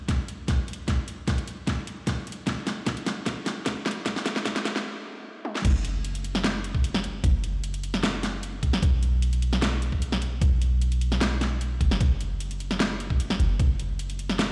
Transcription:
0.08 kick loud
0.08 snare medium
0.08 closed hi-hat medium
0.28 closed hi-hat medium
0.48 kick loud
0.48 snare medium
0.48 closed hi-hat medium
0.68 closed hi-hat medium
0.73 closed hi-hat medium
0.88 kick medium
0.88 snare medium
0.88 closed hi-hat medium
1.08 closed hi-hat medium
1.28 kick loud
1.28 snare medium
1.28 closed hi-hat medium
1.38 closed hi-hat medium
1.48 closed hi-hat medium
1.67 kick medium
1.67 snare medium
1.67 closed hi-hat medium
1.87 closed hi-hat medium
2.07 kick loud
2.07 snare medium
2.07 closed hi-hat medium
2.27 closed hi-hat medium
2.32 closed hi-hat medium
2.47 kick loud
2.47 snare medium
2.47 closed hi-hat medium
2.67 snare medium
2.67 closed hi-hat medium
2.86 kick loud
2.86 snare medium
2.86 closed hi-hat medium
2.97 closed hi-hat medium
3.06 snare medium
3.06 closed hi-hat medium
3.26 kick loud
3.26 snare medium
3.26 closed hi-hat medium
3.46 snare medium
3.46 closed hi-hat medium
3.66 kick loud
3.66 snare medium
3.66 closed hi-hat medium
3.86 snare medium
3.86 closed hi-hat soft
3.91 closed hi-hat medium
4.06 kick loud
4.06 snare medium
4.06 closed hi-hat medium
4.16 snare medium
4.26 snare medium
4.26 closed hi-hat medium
4.36 snare medium
4.45 kick loud
4.45 snare loud
4.45 closed hi-hat medium
4.56 snare medium
4.56 closed hi-hat medium
4.65 snare loud
4.65 closed hi-hat medium
4.76 snare medium
5.45 high tom medium
5.55 snare medium
5.65 7.22 F#1 medium
5.65 kick loud
5.65 closed hi-hat medium
5.65 crash loud
5.85 closed hi-hat medium
6.05 closed hi-hat medium
6.15 closed hi-hat medium
6.24 closed hi-hat medium
6.35 snare medium
6.44 snare loud
6.44 closed hi-hat medium
6.64 closed hi-hat medium
6.75 kick medium
6.84 closed hi-hat medium
6.94 snare medium
7.04 closed hi-hat medium
7.24 8.81 F#1 medium
7.24 kick loud
7.24 closed hi-hat medium
7.44 closed hi-hat medium
7.64 closed hi-hat medium
7.74 closed hi-hat medium
7.83 closed hi-hat medium
7.94 snare medium
8.03 snare loud
8.03 closed hi-hat medium
8.23 snare medium
8.23 closed hi-hat medium
8.43 closed hi-hat medium
8.63 kick medium
8.63 closed hi-hat medium
8.73 snare medium
8.83 10.40 B1 medium
8.83 kick loud
8.83 closed hi-hat medium
9.03 closed hi-hat medium
9.22 closed hi-hat medium
9.33 closed hi-hat medium
9.42 closed hi-hat medium
9.53 snare medium
9.62 snare loud
9.62 closed hi-hat medium
9.82 closed hi-hat medium
9.92 kick medium
10.02 closed hi-hat medium
10.12 snare medium
10.22 closed hi-hat medium
10.42 11.79 B1 medium
10.42 kick loud
10.42 closed hi-hat medium
10.62 closed hi-hat medium
10.82 closed hi-hat medium
10.92 closed hi-hat medium
11.01 closed hi-hat medium
11.12 snare medium
11.21 snare loud
11.21 closed hi-hat medium
11.41 snare medium
11.41 closed hi-hat medium
11.61 closed hi-hat medium
11.81 13.38 F#1 medium
11.81 kick medium
11.81 closed hi-hat medium
11.91 snare medium
12.01 kick loud
12.01 closed hi-hat medium
12.21 closed hi-hat medium
12.40 closed hi-hat medium
12.51 closed hi-hat medium
12.60 closed hi-hat medium
12.71 snare medium
12.80 snare loud
12.80 closed hi-hat medium
13.00 closed hi-hat medium
13.10 kick medium
13.20 closed hi-hat medium
13.30 snare medium
13.40 14.51 F#1 medium
13.40 closed hi-hat medium
13.60 kick loud
13.60 closed hi-hat medium
13.80 closed hi-hat medium
13.99 closed hi-hat medium
14.10 closed hi-hat medium
14.19 closed hi-hat medium
14.29 snare medium
14.39 snare loud
14.39 closed hi-hat medium

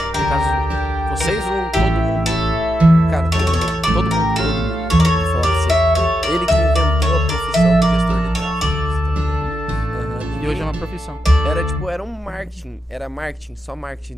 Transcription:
0.00 0.14 G3 medium
0.00 0.49 D4 medium
0.00 0.49 G4 soft
0.00 0.11 A#4 medium
0.00 0.49 A#4 medium
0.14 1.28 D2 medium
0.14 1.17 G4 medium
0.14 1.17 A#4 medium
0.19 1.20 D3 medium
0.70 1.23 D4 medium
0.70 1.23 G4 medium
0.70 1.24 A#4 medium
1.20 1.65 D4 medium
1.20 1.70 G4 medium
1.20 1.76 A#4 medium
1.24 1.66 G4 soft
1.24 1.66 A#4 medium
1.74 2.49 A1 loud
1.74 2.78 A3 medium
1.74 2.23 E4 medium
1.74 2.29 G4 medium
2.26 3.29 E4 medium
2.26 3.13 G4 soft
2.26 3.29 A4 loud
2.26 3.13 A4 soft
2.26 3.13 C#5 medium
2.80 3.55 E2 medium
2.80 3.83 E3 medium
3.32 4.19 G4 medium
3.32 3.82 A4 medium
3.32 4.19 A4 medium
3.32 3.38 C#5 medium
3.32 4.19 C#5 medium
3.39 3.46 C#5 medium
3.47 3.52 C#5 medium
3.54 3.60 C#5 medium
3.61 3.66 C#5 medium
3.68 3.76 C#5 medium
3.83 4.61 A1 loud
3.83 4.10 A4 medium
3.83 4.09 D5 medium
3.88 4.90 A3 medium
4.11 4.37 G4 medium
4.11 4.36 A#4 medium
4.36 4.88 F4 medium
4.36 5.23 G4 medium
4.36 4.87 A4 medium
4.36 5.23 A4 soft
4.36 5.24 C#5 medium
4.90 6.03 E2 medium
4.90 5.94 E3 medium
4.90 4.98 A4 medium
4.90 4.98 C#5 medium
4.99 5.06 A#4 medium
4.99 5.04 D5 medium
5.05 5.42 A4 medium
5.05 5.42 C#5 medium
5.43 5.95 G4 medium
5.43 5.96 A4 soft
5.43 5.69 A#4 medium
5.43 5.97 C#5 medium
5.43 5.69 D5 medium
5.70 5.96 C#5 medium
5.70 5.95 E5 medium
5.95 6.39 G4 medium
5.95 6.22 A4 medium
5.95 6.40 A4 soft
5.95 6.21 C#5 medium
5.95 6.40 C#5 medium
6.23 6.49 A#4 medium
6.23 6.48 D5 medium
6.48 7.25 D2 loud
6.48 7.53 D3 medium
6.48 6.76 A4 medium
6.48 6.74 E5 medium
6.75 7.02 A#4 medium
6.75 7.02 D5 medium
7.02 7.87 D4 soft
7.02 7.88 F4 soft
7.02 7.28 A4 medium
7.02 7.88 A4 medium
7.02 7.29 C#5 medium
7.29 7.54 A#4 medium
7.29 7.54 D5 medium
7.54 8.31 A1 medium
7.54 8.58 F3 medium
7.54 7.81 A4 medium
7.54 7.80 E5 medium
7.82 8.32 A#4 medium
7.82 8.35 D5 medium
8.09 8.94 D4 soft
8.09 8.94 F4 soft
8.09 8.94 A4 medium
8.35 8.60 A4 medium
8.35 8.60 C#5 medium
8.61 9.36 D2 loud
8.61 9.65 D3 medium
8.61 10.16 A4 medium
8.61 10.16 D5 medium
9.16 10.00 D4 medium
9.16 10.00 F4 medium
9.16 10.00 A4 soft
9.68 10.79 A1 medium
9.68 10.71 A3 medium
10.20 10.72 D4 medium
10.20 10.72 F4 medium
10.20 10.73 A4 medium
10.73 11.16 D4 medium
10.73 11.16 F4 soft
10.73 11.16 A4 medium
11.25 11.75 D2 medium
11.25 11.75 D3 medium
11.25 11.75 A3 medium
11.25 11.75 D4 medium
11.25 11.76 F4 medium
11.25 11.75 A4 medium
11.25 11.76 A4 medium
11.25 11.75 D5 medium

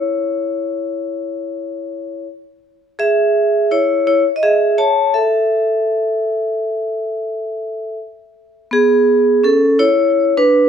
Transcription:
0.00 2.25 E4 medium
0.00 2.25 C#5 medium
2.99 3.67 G#4 medium
2.99 3.73 E5 medium
3.71 4.04 E4 medium
3.71 4.06 C#5 medium
4.07 4.21 E4 medium
4.07 4.21 C#5 medium
4.36 4.42 D#5 medium
4.43 4.76 G#4 medium
4.43 4.80 E5 medium
4.78 5.11 C#5 medium
4.78 5.15 A5 loud
5.14 7.96 A4 medium
5.14 7.96 E5 medium
8.71 9.39 B3 medium
8.71 9.46 G#4 medium
9.43 9.76 C#4 medium
9.43 9.80 A4 medium
9.79 10.32 E4 medium
9.79 10.33 C#5 loud
10.37 10.68 D4 medium
10.37 10.68 B4 loud

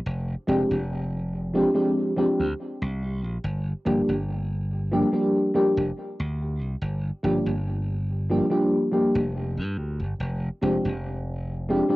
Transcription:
0.06 0.34 F1 loud
0.47 0.63 F1 medium
0.47 0.73 F3 medium
0.47 0.74 G#3 medium
0.47 0.74 C4 medium
0.47 0.74 D4 medium
0.47 0.74 G4 loud
0.71 1.64 F1 medium
1.54 1.70 F3 medium
1.54 1.70 G#3 medium
1.54 1.70 C4 medium
1.54 1.70 D4 medium
1.54 1.70 G4 loud
1.74 2.12 F3 medium
1.74 2.12 G#3 medium
1.74 2.12 C4 medium
1.74 2.13 D4 medium
1.74 2.13 G4 loud
2.16 2.43 F3 medium
2.16 2.43 G#3 medium
2.16 2.43 C4 medium
2.16 2.43 D4 medium
2.16 2.43 G4 loud
2.40 2.53 D2 medium
2.82 3.24 C2 medium
3.24 3.37 A#1 loud
3.44 3.72 G1 loud
3.85 4.01 G1 medium
3.85 4.11 F3 medium
3.85 4.12 G3 medium
3.85 4.12 A#3 medium
3.85 4.12 D4 medium
3.85 4.12 G4 loud
4.08 5.02 G1 medium
4.92 5.08 F3 loud
4.92 5.08 G3 medium
4.92 5.08 A#3 medium
4.92 5.08 D4 medium
4.92 5.08 G4 loud
5.12 5.50 F3 medium
5.12 5.50 G3 medium
5.12 5.50 A#3 medium
5.12 5.51 D4 medium
5.12 5.51 G4 loud
5.54 5.80 F3 medium
5.54 5.80 G3 medium
5.54 5.81 A#3 medium
5.54 5.81 D4 medium
5.54 5.81 G4 loud
5.77 5.90 F1 medium
6.20 6.62 D2 medium
6.62 6.75 C2 loud
6.82 7.10 G1 loud
7.23 7.39 G1 medium
7.23 7.49 F3 medium
7.23 7.50 G3 medium
7.23 7.50 A#3 medium
7.23 7.50 D4 medium
7.23 7.50 G4 loud
7.46 8.40 G1 medium
8.30 8.46 F3 loud
8.30 8.46 G3 medium
8.30 8.46 A#3 medium
8.30 8.46 D4 medium
8.30 8.46 G4 loud
8.50 8.88 F3 medium
8.50 8.88 G3 medium
8.50 8.88 A#3 medium
8.50 8.89 D4 medium
8.50 8.89 G4 loud
8.92 9.18 F3 loud
8.92 9.19 G3 medium
8.92 9.19 A#3 medium
8.92 9.19 D4 medium
8.92 9.19 G4 loud
9.15 9.59 F1 medium
9.57 9.78 G2 medium
9.78 10.01 D2 medium
10.00 10.13 G1 medium
10.20 10.48 F1 loud
10.62 10.77 F1 medium
10.62 10.88 F3 medium
10.62 10.88 G#3 medium
10.62 10.88 C4 medium
10.62 10.88 D4 medium
10.62 10.88 G4 medium
10.85 11.78 F1 medium
11.69 11.84 F3 loud
11.69 11.84 G#3 medium
11.69 11.85 C4 medium
11.69 11.85 D4 medium
11.69 11.85 G4 loud
11.88 11.96 F3 medium
11.88 11.96 G#3 medium
11.88 11.96 C4 medium
11.88 11.96 D4 medium
11.88 11.96 G4 loud

